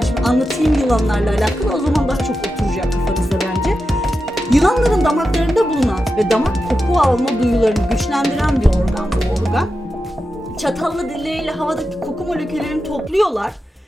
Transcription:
Already playing: C4 F4 A#4
0.02 A#1 D#3 C5 D#5, kick, closed hi-hat
0.14 G#1 F4 G#4, closed hi-hat, percussion blips
0.26 F3, kick, closed hi-hat, cabasa
0.41 D#4, closed hi-hat
0.43 closed hi-hat
0.46 closed hi-hat
0.48 F4, snare, closed hi-hat
0.50 closed hi-hat, percussion blips
0.54 percussion blips
0.58 percussion blips
0.62 A#1, kick, closed hi-hat, percussion blips
0.65 percussion blips
0.68 percussion blips
0.70 percussion blips
0.72 D#4, closed hi-hat, percussion blips
0.75 percussion blips
0.78 percussion blips
0.81 percussion blips
0.84 percussion blips
0.87 A#1, closed hi-hat, percussion blips
0.99 F4, closed hi-hat
1.14 F3, closed hi-hat, percussion blips
1.23 G4
1.38 D#2, closed hi-hat, percussion blips, cabasa
1.40 cabasa
1.43 percussion blips, cabasa
1.45 C5, snare, closed hi-hat, cabasa
1.47 cabasa
1.51 percussion blips, cabasa
1.55 cabasa
1.58 G#1 F4, closed hi-hat, cabasa
1.71 F4, closed hi-hat, percussion blips
1.79 closed hi-hat
1.86 D#2 C5, closed hi-hat
1.95 F1 F3 F5, kick, closed hi-hat
2.10 D#1 D#4, closed hi-hat
2.15 D#4, cabasa
2.20 F4 G5, kick, closed hi-hat, percussion blips
2.35 closed hi-hat
2.44 D#4, snare, closed hi-hat, percussion blips
2.59 F1, kick, closed hi-hat
2.68 F4 A5
2.73 G4
2.83 F1 F3, closed hi-hat, percussion blips
2.92 F4, closed hi-hat
3.07 closed hi-hat, percussion blips
3.16 A#1 F3, closed hi-hat, cabasa
3.31 A4, kick, closed hi-hat
3.41 F4 A#5, snare, closed hi-hat, percussion blips
3.56 F4, kick, closed hi-hat
3.65 G#1 F3 F#3, closed hi-hat, percussion blips
3.77 C#4 D#4, closed hi-hat
3.89 G#1 F4 A#5, kick, closed hi-hat
4.04 F#1, closed hi-hat, percussion blips
4.08 closed hi-hat
4.13 D#4, kick, closed hi-hat, cabasa
4.21 closed hi-hat
4.28 closed hi-hat, percussion blips
4.37 F4, snare, closed hi-hat
4.42 closed hi-hat
4.45 closed hi-hat
4.52 G#1 F3 G#4, kick, closed hi-hat
4.59 closed hi-hat
4.62 F4 G#5, closed hi-hat, percussion blips
4.77 G#1, closed hi-hat
4.86 F3 F#5, closed hi-hat, percussion blips
5.01 G#4, closed hi-hat
5.10 F4, closed hi-hat
5.25 G#1 F4, percussion blips
5.34 F3 F5, snare, closed hi-hat, cabasa
5.49 D#4, closed hi-hat, percussion blips
5.58 F3 F4 A5, closed hi-hat
5.72 D4, closed hi-hat
5.82 C2 D4 G5, kick, closed hi-hat, percussion blips
5.97 A#1, closed hi-hat
6.07 F4, kick, closed hi-hat, percussion blips, cabasa
6.22 F3, closed hi-hat
6.31 F4 A5, snare, closed hi-hat
6.46 C2, kick, closed hi-hat, percussion blips
6.55 F3 C5, closed hi-hat
6.70 C2 A4, closed hi-hat, percussion blips
6.79 F4 G5, closed hi-hat
6.94 F4, closed hi-hat
7.04 F2 F3 F5, closed hi-hat, percussion blips, cabasa
7.19 D4, closed hi-hat
7.28 F4 F5, snare, closed hi-hat, percussion blips
7.43 kick, closed hi-hat
7.52 G1 D4 E5
7.67 closed hi-hat, percussion blips
7.72 percussion blips
7.76 A#1 G#3 F4 F5, kick, closed hi-hat, percussion blips
7.84 percussion blips
7.91 G#1 F3, closed hi-hat, percussion blips
8.00 F4, kick, closed hi-hat, cabasa
8.15 D#4, closed hi-hat
8.24 F3, snare, closed hi-hat, percussion blips
8.39 A#1 G#4, kick, closed hi-hat
8.44 kick
8.49 F4, kick, closed hi-hat, percussion blips
8.56 kick
8.64 A#1 F4, closed hi-hat
8.73 F3, closed hi-hat
8.88 D#4, closed hi-hat, percussion blips
8.97 D#4, closed hi-hat
9.12 A#1, closed hi-hat, percussion blips, cabasa
9.21 F5, snare
9.36 F2, closed hi-hat
9.45 F4 G#5, closed hi-hat, percussion blips
9.60 G#4, closed hi-hat
9.69 F3 F4 A#4 G5
9.85 F3
9.94 F4, percussion blips
10.18 F3 A5, percussion blips
10.27 G4
10.33 A4
10.42 F4
10.57 F4, percussion blips
10.66 F3 G5
10.81 D#4, percussion blips
10.90 F4 F5
11.15 D#4, percussion blips
11.39 F#3 F4 D#5, percussion blips
11.54 F3
11.62 C#4 F4 C#5
11.78 percussion blips
11.87 F3
12.02 G#4, percussion blips
12.11 F4 D#5
12.26 F4 G#4
12.35 F3, percussion blips
12.50 D#4
12.60 F4 C#5, percussion blips
12.84 D#4 C#5
12.99 percussion blips

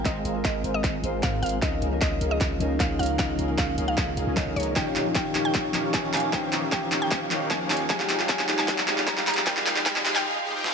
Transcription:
Already playing: G#3 C4 F4, riser
0.04 G#1 G#3 C4 F4 G#4 A#4 C5 D#5 F5, kick, clap, closed hi-hat
0.25 G#1 G#3 G#4 A#4 C5 F5, closed hi-hat
0.33 G#3 C4 F4
0.37 A#4
0.45 G#1 G#3 G#4 A#4 C5 D#5, kick, clap, closed hi-hat
0.64 G#1 G#3 G#4 A#4 C5 F5, closed hi-hat
0.74 D#5
0.84 G#1, kick, clap, closed hi-hat
1.02 G#1 G#3 C4 F4 G#4 A#4 C5 F5, closed hi-hat
1.23 G#2 G#3 G#4 A#4 C5 F5, kick, clap, closed hi-hat
1.43 G#1 G#3 G#4 A#4 C5 F5, closed hi-hat
1.46 closed hi-hat
1.49 closed hi-hat
1.61 C#2 C#3 F3 A#3 C#4 D#4 G#4 A#4 D#5 F5, kick, clap, closed hi-hat
1.82 C#2 C#4 G#4 A#4 D#5 F5, closed hi-hat
1.90 F3 C#4 D#4 A#4
2.01 C#2 C#4 A#4 D#5 F5, kick, clap, closed hi-hat
2.21 C#2 C#4 G#4 A#4 D#5 F5, closed hi-hat
2.31 D#5
2.41 C#2, kick, clap, closed hi-hat
2.58 C#2 F3 C#4 D#4 G#4 A#4 D#5 F5, closed hi-hat
2.62 A#4
2.80 C#2 C#4 G#4 A#4 F5, kick, clap, closed hi-hat
2.99 C#2 C#4 G#4 A#4 D#5 F5, closed hi-hat
3.03 closed hi-hat
3.06 closed hi-hat
3.18 C#2 F3 C#4 D#4 G#4 A#4 D#5 F5, kick, clap, closed hi-hat
3.39 C#2 C#4 G#4 A#4 D#5 F5, closed hi-hat
3.47 F3 C#4 D#4
3.51 A#4
3.58 C#2 G#4 F5, kick, clap, closed hi-hat
3.78 C#2 C#4 G#4 A#4 D#5 F5, closed hi-hat
3.88 F5
3.98 C#2 C#4 A#4 D#5, kick, clap, closed hi-hat
4.17 C#2 C#4 G#4 A#4 D#5 F5, closed hi-hat
4.27 C#2 C#4 G#4 A#4 D#5 G#5
4.36 F3 C#4 D#4 G#4 A#4 C#5 D#5, kick, clap, closed hi-hat
4.47 C#2 C#4 G#4 A#4 D#5 F5
4.56 C#2 C#4 G#4 A#4 C#5 D#5 A#5, closed hi-hat
4.60 closed hi-hat
4.63 closed hi-hat
4.75 D#1 D#3 F3 C#4 D#4 G4 C#5 F5 G5, kick, clap, closed hi-hat
4.95 D#1 D#3 D#4 G4 C#5 F5, clap, closed hi-hat
5.04 F3 C#4 D#4 G4
5.15 D#1 D#4 G4 F5 G5, kick, clap, closed hi-hat
5.35 D#1 D#3 D#4 G4 C#5 F5, clap, closed hi-hat
5.45 G5
5.54 D#1 D#3 D#4 G4 C#5 F5, kick, clap, closed hi-hat
5.72 D#1 D#3 F3 C#4 D#4 G4 C#5 F5, clap, closed hi-hat
5.94 D#1 D#3 G#5, kick, clap, closed hi-hat
6.13 D#1 D#3 D#4 G4 C#5 F5 G#5, clap, closed hi-hat, open hi-hat
6.32 D#1 D#3 F3 C#4 D#4 G4 C5 G5, kick, clap, closed hi-hat
6.52 D#1 D#3 D#4 G4 C#5 F5, clap, closed hi-hat
6.61 F3 C#4 D#4 G4
6.72 D#1 D#3 D#4 G4 C#5 F5 G5, kick, clap, closed hi-hat
6.92 D#1 D#3 D#4 G4 C#5 F5, clap, closed hi-hat
7.02 G5
7.11 D#1, kick, clap, closed hi-hat
7.29 D#1 D#3 F3 C#4 D#4 G4 A#4 C#5 F5, clap, closed hi-hat
7.51 D#2 D#3 D#4 G#5, kick, clap, closed hi-hat
7.70 D#2 D#3 D#4 G4 C#5 F5 G#5, clap, closed hi-hat, open hi-hat
7.77 closed hi-hat
7.89 F1 F3 G#3 D#4 G4 G#4 F5 G#5, kick, clap, closed hi-hat
8.00 clap
8.09 F1 F3 D#4 G4 G#4 F5, clap, closed hi-hat
8.18 F3 G#3 D#4 G4, clap
8.29 F1 F3 D#4 G4 G#4 G#5, kick, clap, closed hi-hat
8.39 clap
8.49 F1 F3 D#4 G4 G#4 F5, clap, closed hi-hat
8.59 G#5, clap
8.68 F1 F3 D#4 G4 G#4 F5, kick, clap, closed hi-hat
8.78 clap
8.86 F1 F3 G#3 D#4 G4 G#4 F5, clap, closed hi-hat
8.90 G4
8.98 clap
9.07 F1 F3 D#4 G4 G#4 F5 A#5, kick, clap, closed hi-hat
9.17 clap
9.27 F1 F3 D#4 G4 G#4 F5 A#5, clap, closed hi-hat, open hi-hat
9.34 clap, closed hi-hat
9.46 F1 F3 G#3 D#4 G4 G#4 A#4 F5 G5, kick, clap, closed hi-hat
9.57 clap
9.66 F1 F3 D#4 G4 G#4 F5, clap, closed hi-hat
9.74 F3 G#3 D#4, clap
9.79 G4
9.86 F1 D#4 G4 G#4 F5 G5, kick, clap, closed hi-hat
9.96 clap
10.06 F1 F3 D#4 G4 G#4 F5, clap, closed hi-hat
10.16 G5, clap
10.25 F3 D#4 G4 G#4 F5
10.45 F3 D#4 G4 G#4 F5
10.55 F3 D#4 G4 G#4 G5
10.64 F3 D#4 G4 G#4 F5, snare

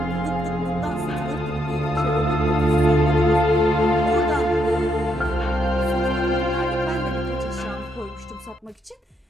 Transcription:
Already playing: F1 F2 C4 G#4 F5 C6 F6 A6
0.85 D2 F4 A4 F5 A5 D#6
1.97 E6
5.19 C2 F4 C5 F5 G5 C6 F6 G6
7.07 G#6
7.61 E6

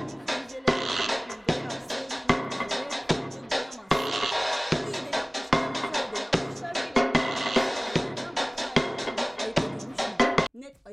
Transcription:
0.08 cabasa
0.27 closed hi-hat, cabasa
0.49 cabasa
0.67 kick, cross-stick, closed hi-hat, cabasa, long guiro
0.89 closed hi-hat, cabasa
1.09 closed hi-hat, cabasa
1.30 cabasa
1.49 kick, closed hi-hat, cabasa
1.70 closed hi-hat, cabasa
1.89 closed hi-hat, cabasa
2.09 closed hi-hat, cabasa
2.29 kick, cross-stick, closed hi-hat, cabasa
2.51 closed hi-hat, cabasa
2.69 closed hi-hat, cabasa
2.90 closed hi-hat, cabasa
3.09 kick, closed hi-hat, cabasa
3.31 cabasa
3.50 closed hi-hat, cabasa
3.72 cabasa
3.91 kick, cross-stick, closed hi-hat, cabasa, long guiro
4.12 closed hi-hat, cabasa
4.31 open hi-hat, cabasa
4.52 cabasa
4.72 kick, closed hi-hat, cabasa
4.94 closed hi-hat, cabasa
5.12 closed hi-hat, cabasa
5.34 closed hi-hat, cabasa
5.53 kick, cross-stick, closed hi-hat, cabasa
5.75 closed hi-hat, cabasa
5.94 closed hi-hat, cabasa
6.15 closed hi-hat, cabasa
6.33 kick, closed hi-hat, cabasa
6.56 cabasa
6.74 closed hi-hat, cabasa
6.96 cross-stick, cabasa
7.15 kick, cross-stick, closed hi-hat, cabasa, long guiro
7.36 closed hi-hat, cabasa
7.55 cross-stick, open hi-hat, cabasa
7.76 cabasa
7.95 kick, closed hi-hat, cabasa
8.17 closed hi-hat, cabasa
8.36 closed hi-hat, cabasa
8.57 closed hi-hat, cabasa
8.76 kick, cross-stick, closed hi-hat, cabasa
8.98 closed hi-hat, cabasa
9.17 closed hi-hat, cabasa
9.39 closed hi-hat, cabasa
9.56 kick, closed hi-hat, cabasa
9.79 cabasa
9.98 closed hi-hat, cabasa
10.20 cross-stick, cabasa
10.38 kick, cross-stick, closed hi-hat, cabasa, long guiro

